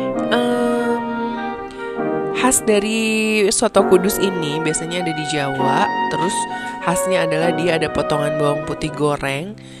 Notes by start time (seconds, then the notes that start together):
Already playing: C2 C3 C4 C5
0.14 G1 D#3 A#3 D#4 D#5
0.76 A#4
1.35 G4
1.57 G4
1.77 A#4
1.96 G1 D#3 A#3 D#4 G4
3.77 F#1 C#3 F#3 A#3 F#4 A#4
4.68 F#5
4.99 F#5
5.58 F#1 C#3 F#3 A#3 F#4 A#5
6.51 F#5
6.81 C#5
7.40 B1 D#3 F#3 B3 F#4 F#5
7.86 D#5
8.00 D#5
8.63 B4
8.85 B4